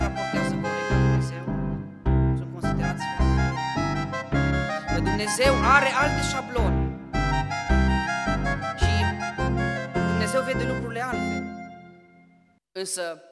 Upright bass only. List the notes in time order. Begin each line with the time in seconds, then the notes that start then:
0.34 G1
0.92 C2
1.48 G1
2.06 C2
2.62 G1
3.19 C2
3.76 G1
4.32 C#2
4.88 G#1
5.44 C#2
6.00 G#1
6.57 C2
7.13 G1
7.69 C2
8.26 G1
8.82 F2
9.39 C2
9.96 F2
10.54 C2
11.12 F2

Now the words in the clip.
raportează corect la Dumnezeu sunt considerați oameni răi. Că Dumnezeu are alte șabloni. Și Dumnezeu vede lucrurile altfel. Însă